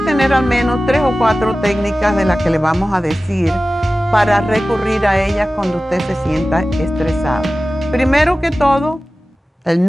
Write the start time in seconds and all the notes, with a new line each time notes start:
Already playing: A#1 G3 A#3 C4 D#4 G#4
0.10 G4
0.21 C2, snare, closed hi-hat
0.47 kick
0.54 B1 F#3 A#3 F4, closed hi-hat
0.58 C#4 D#4 F#4
0.94 F#4, kick, closed hi-hat
1.29 kick, closed hi-hat
1.54 D#4
1.65 B1, snare, closed hi-hat
2.01 F#3 A#3 C#4 D#4, closed hi-hat
2.27 kick
2.39 A#1, kick, closed hi-hat
2.74 kick, closed hi-hat
3.11 F#1, snare, closed hi-hat
3.46 F4, kick, closed hi-hat
3.83 G#1, kick, closed hi-hat
4.18 G3 A#3 C4 D#4, closed hi-hat
4.55 C2 G4, snare, closed hi-hat
4.92 closed hi-hat
5.16 kick
5.28 A#1 D#4, kick, closed hi-hat
5.63 C4, closed hi-hat
6.00 C2, snare, closed hi-hat
6.25 kick
6.34 B1 F#3 A#3 C#4 D#4, closed hi-hat
6.72 D#4, kick, closed hi-hat
6.96 snare
7.07 F#3 A#3 C#4 D#4, kick, closed hi-hat
7.44 C#2, snare, closed hi-hat
7.81 closed hi-hat
8.06 kick
8.18 B1, kick, closed hi-hat
8.52 F#3 A#3 C#4 D#4, kick, closed hi-hat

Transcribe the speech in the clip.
tener al menos tres o cuatro técnicas de las que le vamos a decir para recurrir a ellas cuando usted se sienta estresado. Primero que todo, el